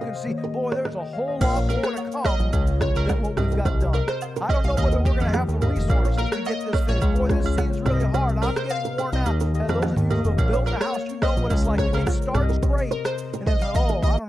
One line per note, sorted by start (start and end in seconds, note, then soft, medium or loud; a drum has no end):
0.00 0.25 C3 medium
0.00 0.26 C4 medium
0.00 0.27 G4 medium
0.00 0.11 G4 medium
0.00 0.11 A#4 medium
0.00 0.14 C5 medium
0.00 0.31 D#5 medium
0.00 0.31 F5 medium
0.00 0.31 G5 medium
0.16 0.42 C5 medium
0.26 1.38 D#3 medium
0.26 1.38 A#3 medium
0.26 1.39 G4 medium
0.31 0.37 C#5 medium
0.38 0.88 D#5 medium
0.44 0.53 G4 medium
0.44 0.52 A#4 medium
0.72 0.81 A#4 medium
0.72 0.81 C#5 medium
0.72 cross-stick medium
0.85 1.04 A#4 medium
0.85 1.04 D#5 medium
0.85 cross-stick medium
1.00 1.13 D#5 medium
1.00 1.12 G5 medium
1.13 1.27 C#5 medium
1.13 1.27 F5 medium
1.28 1.55 C5 medium
1.28 1.54 D#5 medium
1.40 1.77 A#1 loud
1.40 2.32 A#3 medium
1.40 2.32 A#4 medium
1.40 2.32 C#5 medium
1.40 2.33 F5 loud
1.40 kick loud
1.40 crash loud
1.40 high agogo medium
1.40 shaker medium
1.56 1.65 A#4 medium
1.56 1.65 C#5 medium
1.56 shaker medium
1.69 1.79 G4 medium
1.69 1.79 A#4 medium
1.69 1.84 A#4 medium
1.69 high agogo medium
1.69 shaker medium
1.83 2.23 C#5 medium
1.83 cross-stick loud
1.83 shaker medium
1.96 low woodblock medium
1.96 shaker medium
2.12 shaker medium
2.25 2.35 A#4 medium
2.25 2.35 C#5 medium
2.25 2.77 D#5 loud
2.25 kick loud
2.25 cross-stick loud
2.25 high agogo medium
2.39 2.51 A#1 medium
2.39 shaker medium
2.52 2.89 C#2 loud
2.52 2.75 C#3 medium
2.52 2.76 G#3 medium
2.52 2.76 F4 medium
2.52 2.77 C#5 medium
2.52 kick loud
2.52 high agogo medium
2.52 shaker medium
2.67 shaker medium
2.80 3.26 C#3 medium
2.80 3.27 G#3 medium
2.80 3.27 F4 medium
2.80 2.91 G4 medium
2.80 2.91 A#4 medium
2.80 2.96 C#5 loud
2.80 3.28 C#5 medium
2.80 kick loud
2.80 cross-stick loud
2.80 shaker medium
2.96 3.07 C#2 medium
2.96 3.35 A#4 medium
2.96 high agogo medium
2.96 shaker soft
3.09 3.20 F4 medium
3.09 3.19 G#4 medium
3.09 kick medium
3.09 cross-stick medium
3.09 low woodblock medium
3.09 shaker medium
3.24 shaker medium
3.36 3.61 C2 loud
3.36 4.28 C3 medium
3.36 4.28 C4 medium
3.36 3.48 D#4 medium
3.36 3.47 G4 medium
3.36 4.29 G4 medium
3.36 4.29 D#5 medium
3.36 cross-stick medium
3.36 mid tom medium
3.36 high agogo medium
3.36 shaker medium
3.52 3.61 G4 medium
3.52 3.61 A#4 medium
3.52 shaker soft
3.65 4.02 C2 loud
3.65 3.76 G4 medium
3.65 3.75 C5 loud
3.65 kick loud
3.65 high agogo medium
3.65 shaker medium
3.80 shaker medium
3.93 4.04 G#4 medium
3.93 4.09 A#4 medium
3.93 4.03 C5 medium
3.93 high agogo medium
3.93 shaker medium
4.08 4.51 C5 medium
4.08 cross-stick loud
4.08 shaker medium
4.21 low woodblock medium
4.21 shaker medium
4.36 4.46 G4 medium
4.36 4.45 A#4 medium
4.36 shaker medium
4.49 4.60 G#4 medium
4.49 4.59 C5 medium
4.49 4.56 D#5 loud
4.49 kick loud
4.49 high agogo medium
4.64 4.75 C2 medium
4.64 4.78 F5 loud
4.64 shaker medium
4.76 5.14 D#2 loud
4.76 5.00 D#3 medium
4.76 5.00 A#3 medium
4.76 5.01 G4 medium
4.76 4.91 D#5 loud
4.76 5.01 D#5 medium
4.76 kick loud
4.76 high agogo medium
4.76 shaker medium
4.91 5.02 G4 medium
4.91 5.01 A#4 medium
4.91 shaker medium
5.04 5.51 D#3 medium
5.04 5.51 A#3 medium
5.04 5.58 G4 medium
5.04 5.52 G4 medium
5.04 5.52 D#5 medium
5.04 kick loud
5.04 shaker medium
5.20 5.44 F2 loud
5.20 5.30 D#4 medium
5.20 5.29 G4 medium
5.20 high agogo medium
5.20 shaker medium
5.33 5.44 D#4 medium
5.33 5.43 G4 medium
5.33 cross-stick loud
5.33 low woodblock medium
5.33 shaker medium
5.48 5.72 D#2 medium
5.48 shaker medium
5.60 5.84 D#3 medium
5.60 5.84 A#3 medium
5.60 5.85 G4 medium
5.60 5.72 G4 medium
5.60 5.72 A#4 medium
5.60 5.85 D#5 medium
5.60 mid tom medium
5.60 high agogo medium
5.60 shaker medium
5.76 5.88 F1 medium
5.76 shaker medium
5.88 6.26 A#1 loud
5.88 6.80 A#3 medium
5.88 6.81 A#4 medium
5.88 6.81 C#5 medium
5.88 6.81 F5 loud
5.88 kick loud
5.88 high agogo medium
5.88 shaker medium
6.05 6.14 A#4 medium
6.05 6.14 C#5 medium
6.05 shaker medium
6.17 6.28 G4 medium
6.17 6.32 A#4 loud
6.17 6.28 A#4 medium
6.17 high agogo medium
6.17 shaker medium
6.32 6.46 C#5 medium
6.32 cross-stick loud
6.32 shaker medium
6.45 6.86 D#5 loud
6.45 low woodblock medium
6.45 shaker medium
6.60 shaker medium
6.73 6.84 A#4 medium
6.73 6.84 C#5 medium
6.73 kick loud
6.73 cross-stick loud
6.73 high agogo medium
6.88 7.00 A#1 medium
6.88 7.82 C#5 medium
6.88 shaker medium
7.01 7.38 C#2 loud
7.01 7.24 C#3 medium
7.01 7.24 G#3 medium
7.01 7.25 F4 medium
7.01 7.25 C#5 medium
7.01 kick loud
7.01 high agogo medium
7.01 shaker medium
7.16 shaker medium
7.29 7.75 C#3 medium
7.29 7.75 G#3 medium
7.29 7.76 F4 medium
7.29 7.40 G4 medium
7.29 7.40 A#4 medium
7.29 7.76 C#5 medium
7.29 kick loud
7.29 cross-stick medium
7.29 shaker medium
7.44 7.56 C#2 medium
7.44 high agogo medium
7.44 shaker soft
7.58 7.68 F4 medium
7.58 7.68 G#4 medium
7.58 kick medium
7.58 cross-stick medium
7.58 low woodblock medium
7.58 shaker medium
7.73 shaker medium
7.85 8.10 C2 loud
7.85 8.76 C3 loud
7.85 8.77 C4 medium
7.85 7.96 D#4 medium
7.85 8.77 G4 medium
7.85 7.96 G4 medium
7.85 7.93 D5 medium
7.85 cross-stick medium
7.85 mid tom medium
7.85 high agogo medium
7.85 shaker medium
7.94 8.81 D#5 loud
8.00 8.10 G4 medium
8.00 8.10 A#4 medium
8.00 shaker medium
8.14 8.50 C2 loud
8.14 8.24 G4 medium
8.14 8.24 C5 loud
8.14 high agogo medium
8.14 shaker medium
8.29 shaker medium
8.42 8.52 G#4 medium
8.42 8.57 A#4 loud
8.42 8.52 C5 medium
8.42 open hi-hat medium
8.42 high agogo medium
8.42 shaker medium
8.56 8.63 C5 medium
8.56 cross-stick loud
8.56 shaker medium
8.69 9.14 F5 loud
8.69 low woodblock medium
8.69 shaker medium
8.85 8.94 G4 medium
8.85 8.94 A#4 medium
8.85 shaker medium
8.98 9.08 G#4 medium
8.98 9.08 C5 medium
8.98 high agogo medium
8.98 shaker medium
9.12 9.24 C2 medium
9.12 10.06 D#5 medium
9.12 shaker medium
9.25 9.62 D#2 loud
9.25 9.48 D#3 medium
9.25 9.49 A#3 medium
9.25 9.49 G4 medium
9.25 9.50 D#5 medium
9.25 high agogo medium
9.25 shaker medium
9.40 9.50 G4 medium
9.40 9.50 A#4 medium
9.40 shaker medium
9.53 9.99 D#3 medium
9.53 10.00 A#3 medium
9.53 10.00 G4 medium
9.53 10.01 D#5 medium
9.53 shaker medium
9.69 9.92 F2 loud
9.69 9.78 D#4 medium
9.69 9.78 G4 medium
9.69 cross-stick medium
9.69 high agogo medium
9.69 shaker soft
9.82 9.93 D#4 medium
9.82 9.92 G4 medium
9.82 cross-stick loud
9.82 low woodblock medium
9.82 shaker medium
9.96 10.21 D#2 medium
9.96 mid tom loud
9.96 shaker medium
10.09 10.32 D#3 medium
10.09 10.33 A#3 medium
10.09 10.33 G4 medium
10.09 10.21 G4 medium
10.09 10.20 A#4 medium
10.09 10.34 D#5 loud
10.09 mid tom medium
10.09 high agogo medium
10.09 shaker medium
10.24 10.36 F1 medium
10.24 shaker medium
10.37 10.74 A#1 loud
10.37 11.29 A#3 loud
10.37 11.29 A#4 medium
10.37 11.30 C#5 medium
10.37 11.30 F5 loud
10.37 kick loud
10.37 high agogo loud
10.37 shaker medium
10.53 10.62 A#4 medium
10.53 10.62 C#5 medium
10.53 shaker medium
10.66 10.77 G4 medium
10.66 10.76 A#4 medium
10.66 10.73 A#4 medium
10.66 high agogo medium
10.66 shaker medium
10.81 11.24 C#5 loud
10.81 cross-stick loud
10.81 shaker medium
10.94 low woodblock medium
10.94 shaker medium
11.09 shaker medium
11.22 11.33 A#4 medium
11.22 11.32 C#5 medium
11.22 11.80 D#5 loud
11.22 kick loud
11.22 cross-stick loud
11.22 high agogo medium
11.37 11.48 A#1 medium
11.37 shaker medium
11.49 11.87 C#2 loud
11.49 11.73 C#3 medium
11.49 11.73 G#3 medium
11.49 11.73 F4 medium
11.49 11.74 C#5 medium
11.49 kick loud
11.49 high agogo medium
11.49 shaker medium
11.64 shaker medium
11.77 12.24 C#3 medium
11.77 12.24 G#3 medium
11.77 12.24 F4 medium
11.77 11.89 G4 medium
11.77 11.88 A#4 medium
11.77 11.86 C5 medium
11.77 11.94 C#5 loud
11.77 kick loud
11.77 cross-stick loud
11.77 shaker medium
11.86 12.28 C#5 medium
11.93 12.04 C#2 medium
11.93 12.32 A#4 medium
11.93 high agogo medium
11.93 shaker soft
12.07 12.17 F4 medium
12.07 12.16 G#4 medium
12.07 kick medium
12.07 cross-stick medium
12.07 low woodblock medium
12.07 shaker medium
12.22 shaker medium
12.33 12.58 C2 loud
12.33 13.25 C3 medium
12.33 13.25 C4 medium
12.33 12.45 D#4 medium
12.33 12.44 G4 medium
12.33 13.26 G4 medium
12.33 12.42 D5 medium
12.33 cross-stick loud
12.33 mid tom medium
12.33 high agogo medium
12.33 shaker medium
12.42 13.29 D#5 loud
12.49 12.59 G4 medium
12.49 12.58 A#4 medium
12.49 shaker medium
12.63 12.73 G4 medium
12.63 12.72 C5 loud
12.63 kick loud
12.63 shaker medium
12.78 shaker medium
12.91 13.01 G#4 medium
12.91 13.05 A#4 medium
12.91 13.00 C5 medium
12.91 shaker medium
13.05 13.48 C5 medium
13.05 cross-stick loud
13.05 shaker medium
13.18 shaker medium
13.33 13.43 G4 medium
13.33 13.42 A#4 medium
13.33 shaker medium
13.46 13.57 G#4 medium
13.46 13.56 C5 medium
13.46 13.62 D#5 loud
13.46 kick loud
13.61 13.68 F5 loud
13.61 shaker medium
13.73 13.97 D#3 medium
13.73 13.97 A#3 medium
13.73 13.98 G4 medium
13.73 14.02 D#5 loud
13.73 13.98 D#5 medium
13.73 kick loud
13.73 shaker medium
13.89 13.99 G4 medium
13.89 13.98 A#4 medium
13.89 shaker medium
14.02 14.20 D#3 medium
14.02 14.20 A#3 medium
14.02 14.20 G4 medium
14.02 14.20 D#5 loud
14.02 14.20 D#5 medium
14.02 kick loud
14.02 shaker medium
14.17 shaker soft